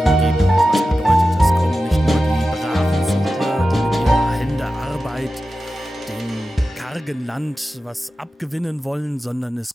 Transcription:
0.00 0.05 A#3 medium
0.00 0.06 D#4 medium
0.00 1.35 D#4 medium
0.00 0.07 F#4 medium
0.00 1.35 A#4 medium
0.00 0.07 D#5 medium
0.00 1.35 F#5 medium
0.05 0.35 D#2 loud
0.05 1.12 A#3 medium
0.05 1.12 D#4 medium
0.05 1.12 F#4 medium
0.05 1.13 D#5 medium
0.05 0.47 F#5 loud
0.05 kick medium
0.05 closed hi-hat medium
0.39 0.55 F#2 medium
0.39 kick medium
0.39 closed hi-hat medium
0.49 0.57 A5 medium
0.57 1.08 A#5 loud
0.57 closed hi-hat medium
0.73 snare loud
0.73 closed hi-hat medium
0.91 kick medium
1.05 1.36 F2 medium
1.05 1.40 A5 loud
1.05 open hi-hat medium
1.39 1.68 F2 loud
1.39 1.46 A3 medium
1.39 4.02 D#4 medium
1.39 2.46 F4 medium
1.39 2.46 G4 medium
1.39 4.02 C5 medium
1.39 2.47 D#5 medium
1.39 4.02 G5 loud
1.39 3.69 A#5 medium
1.39 kick loud
1.39 closed hi-hat medium
1.46 2.49 A#3 medium
1.59 closed hi-hat medium
1.73 closed hi-hat medium
1.91 2.48 D#2 loud
1.91 kick medium
1.91 snare soft
2.08 snare loud
2.08 closed hi-hat loud
2.40 closed hi-hat medium
2.71 3.02 F2 medium
2.71 3.78 A#3 medium
2.71 3.79 F4 medium
2.71 3.79 G4 medium
2.71 3.79 D#5 loud
2.71 snare medium
2.92 snare medium
3.07 3.22 G2 medium
3.07 snare medium
3.25 3.39 C4 medium
3.25 3.39 F4 medium
3.25 snare medium
3.39 3.57 D4 medium
3.39 3.57 G4 medium
3.39 3.70 A#5 medium
3.39 snare medium
3.58 3.71 F2 medium
3.58 4.05 F4 medium
3.58 4.04 A#4 medium
3.72 4.01 A1 medium
3.72 4.03 G5 medium
3.72 snare medium
3.92 snare medium
4.02 6.63 A#3 medium
4.02 6.65 D4 medium
4.06 6.66 A#1 medium
4.06 6.66 D4 medium
4.06 6.67 G4 medium
4.06 6.66 C5 medium
4.06 6.66 G5 medium
4.06 6.67 A#5 medium
4.06 kick loud
4.06 crash medium
4.11 6.68 C5 medium
4.40 crash soft
4.49 ride soft
4.58 crash soft
4.66 ride soft
4.74 crash medium
4.83 ride medium
4.92 crash medium
5.00 ride medium
5.08 crash medium
5.17 ride medium
5.26 crash medium
5.34 ride medium
5.42 crash medium
5.51 ride medium
5.60 crash medium
5.67 ride medium
5.76 crash medium
5.85 ride medium
5.94 crash medium
6.02 ride medium
6.11 crash medium
6.20 ride medium
6.29 crash medium
6.58 kick loud
6.58 crash loud

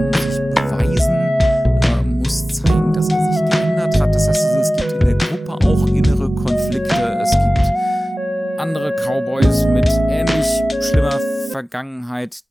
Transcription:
0.00 0.56 A1 medium
0.00 2.61 C#3 medium
0.00 2.62 A3 medium
0.00 2.63 B3 medium
0.00 2.64 G#4 medium
0.00 0.51 C#5 medium
0.13 snare medium
0.13 clap medium
0.13 closed hi-hat medium
0.51 0.59 C#5 medium
0.56 0.93 C#2 medium
0.56 0.98 B4 medium
0.56 closed hi-hat medium
0.80 kick medium
0.97 2.21 E5 loud
0.97 kick medium
0.97 closed hi-hat medium
1.40 muted fingered electric bass stroke soft
1.40 kick medium
1.40 snare soft
1.40 closed hi-hat medium
1.65 2.25 B1 medium
1.82 snare medium
1.82 clap medium
1.82 closed hi-hat medium
2.25 2.67 A1 medium
2.25 closed hi-hat medium
2.49 closed hi-hat soft
2.64 3.89 E1 loud
2.64 5.59 D#3 medium
2.64 5.57 E3 medium
2.64 2.73 G3 soft
2.64 kick loud
2.64 closed hi-hat medium
2.70 5.61 G#3 medium
2.70 5.60 F#4 medium
3.10 3.37 F#5 medium
3.10 closed hi-hat medium
3.36 3.98 E5 medium
3.51 snare medium
3.51 clap medium
3.51 closed hi-hat medium
3.94 4.31 G#1 medium
3.94 4.82 D#5 loud
3.94 closed hi-hat medium
4.35 closed hi-hat medium
4.78 5.63 B4 medium
4.78 muted fingered electric bass stroke soft
4.78 snare soft
4.78 closed hi-hat medium
5.01 5.18 F#1 medium
5.01 kick medium
5.20 snare loud
5.20 clap medium
5.20 closed hi-hat medium
5.60 7.12 F#1 medium
5.60 8.95 F#3 medium
5.60 8.96 G#3 soft
5.60 8.97 A#3 soft
5.60 kick medium
5.60 closed hi-hat medium
5.65 8.98 F#4 medium
5.87 closed hi-hat soft
6.04 kick loud
6.04 closed hi-hat medium
6.48 6.70 D#5 medium
6.48 closed hi-hat medium
6.72 6.92 C#5 medium
6.72 closed hi-hat soft
6.89 7.76 F5 medium
6.89 snare medium
6.89 clap medium
6.89 closed hi-hat medium
7.32 7.69 F#1 medium
7.32 closed hi-hat medium
7.56 kick medium
7.56 snare soft
7.56 closed hi-hat soft
7.75 8.16 F#5 loud
8.17 9.45 C#5 medium
9.40 10.89 A1 loud
9.40 11.54 A3 soft
9.40 11.54 B3 medium
9.40 11.54 C#4 medium
9.40 9.88 D#5 medium
9.40 kick loud
9.40 closed hi-hat medium
9.45 11.54 G#4 medium
9.83 10.70 E5 medium
9.83 kick medium
9.83 closed hi-hat medium
10.27 snare medium
10.27 clap medium
10.27 closed hi-hat medium
10.70 11.45 C#5 loud
10.70 closed hi-hat medium
10.94 kick medium
11.11 closed hi-hat medium
11.49 11.54 C5 medium

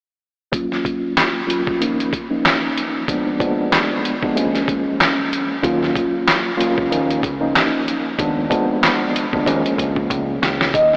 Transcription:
0.52 1.41 D#2 medium
0.52 1.42 F#3 medium
0.52 1.42 A#3 medium
0.52 1.42 C#4 medium
0.52 1.42 F4 loud
0.52 kick loud
0.52 closed hi-hat medium
0.72 snare soft
0.85 kick medium
0.85 closed hi-hat medium
1.17 snare loud
1.17 clap medium
1.17 closed hi-hat medium
1.47 1.79 D#2 medium
1.47 1.80 F#3 medium
1.47 1.79 A#3 medium
1.47 1.80 C#4 medium
1.47 1.80 F4 medium
1.47 closed hi-hat medium
1.67 kick medium
1.80 2.10 D#2 loud
1.80 2.10 F3 medium
1.80 2.10 A#3 medium
1.80 2.10 C#4 medium
1.80 2.10 D#4 loud
1.80 closed hi-hat medium
2.00 closed hi-hat soft
2.13 kick medium
2.13 closed hi-hat medium
2.30 3.02 D#2 medium
2.30 3.03 F3 medium
2.30 3.03 A#3 medium
2.30 3.03 C#4 medium
2.30 3.03 D#4 loud
2.45 snare loud
2.45 clap medium
2.45 closed hi-hat medium
2.78 closed hi-hat medium
3.08 3.38 D#2 medium
3.08 3.38 F3 medium
3.08 3.38 G#3 medium
3.08 3.38 B3 medium
3.08 3.38 D4 loud
3.08 kick loud
3.08 closed hi-hat loud
3.39 4.14 D#2 medium
3.39 4.14 F3 medium
3.39 4.14 G#3 medium
3.39 4.15 B3 medium
3.39 4.15 D4 medium
3.39 kick medium
3.39 closed hi-hat medium
3.72 snare loud
3.72 clap medium
3.72 closed hi-hat loud
4.05 closed hi-hat medium
4.23 4.34 D#2 medium
4.23 4.34 F3 medium
4.23 4.35 G#3 medium
4.23 4.37 B3 medium
4.23 4.37 D4 medium
4.23 kick medium
4.36 5.55 D#2 medium
4.36 5.55 F3 medium
4.36 5.55 G#3 medium
4.36 5.55 A#3 medium
4.36 5.55 C#4 loud
4.36 closed hi-hat medium
4.55 snare soft
4.55 closed hi-hat soft
4.68 kick medium
4.68 closed hi-hat medium
5.00 snare loud
5.00 clap medium
5.00 closed hi-hat medium
5.33 closed hi-hat medium
5.62 6.52 D#2 medium
5.62 5.92 D#2 loud
5.62 6.52 F#3 medium
5.62 6.52 A#3 medium
5.62 6.52 C#4 medium
5.62 6.52 F4 loud
5.62 kick loud
5.62 closed hi-hat loud
5.83 snare soft
5.96 kick medium
5.96 closed hi-hat medium
6.28 snare loud
6.28 clap medium
6.28 closed hi-hat loud
6.57 6.89 D#2 medium
6.57 6.90 F#3 medium
6.57 6.90 A#3 medium
6.57 6.90 C#4 medium
6.57 6.90 F4 loud
6.57 closed hi-hat medium
6.78 6.90 C#2 medium
6.78 kick medium
6.90 7.21 D#2 medium
6.90 7.20 D#2 loud
6.90 7.21 F3 medium
6.90 7.21 A#3 medium
6.90 7.21 C#4 medium
6.90 7.21 D#4 loud
6.90 closed hi-hat medium
7.11 closed hi-hat medium
7.23 7.51 C#2 loud
7.23 kick medium
7.23 closed hi-hat medium
7.40 8.13 D#2 medium
7.40 8.13 F3 medium
7.40 8.13 A#3 medium
7.40 8.13 C#4 medium
7.40 8.13 D#4 medium
7.55 snare loud
7.55 clap medium
7.55 closed hi-hat medium
7.88 closed hi-hat medium
8.19 8.47 D#2 loud
8.19 8.48 D#2 medium
8.19 8.49 F3 medium
8.19 8.49 G#3 medium
8.19 8.49 B3 medium
8.19 8.49 D4 loud
8.19 kick loud
8.19 closed hi-hat loud
8.50 9.25 D#2 medium
8.50 9.25 F3 medium
8.50 9.25 G#3 medium
8.50 9.25 B3 medium
8.50 9.25 D4 medium
8.50 kick medium
8.50 closed hi-hat medium
8.83 snare loud
8.83 clap medium
8.83 closed hi-hat medium
9.16 closed hi-hat medium
9.33 9.45 D2 medium
9.33 9.45 D#2 medium
9.33 9.45 F3 medium
9.33 9.45 G#3 medium
9.33 9.47 B3 medium
9.33 9.47 D4 loud
9.33 kick medium
9.46 10.65 D#2 medium
9.46 9.63 D#2 loud
9.46 10.65 F3 medium
9.46 10.65 G#3 medium
9.46 10.65 A#3 medium
9.46 10.65 C#4 loud
9.46 kick medium
9.46 closed hi-hat medium
9.65 muted fingered electric bass stroke soft
9.65 closed hi-hat soft
9.78 10.07 C#2 medium
9.78 kick medium
9.78 closed hi-hat medium
9.96 kick medium
10.10 10.39 C#2 loud
10.10 kick medium
10.10 closed hi-hat medium
10.42 10.70 C#2 medium
10.42 snare medium
10.42 closed hi-hat medium
10.61 snare medium
10.74 10.96 D#2 loud
10.74 10.96 D#5 medium
10.74 kick loud
10.74 closed hi-hat loud
10.93 snare soft

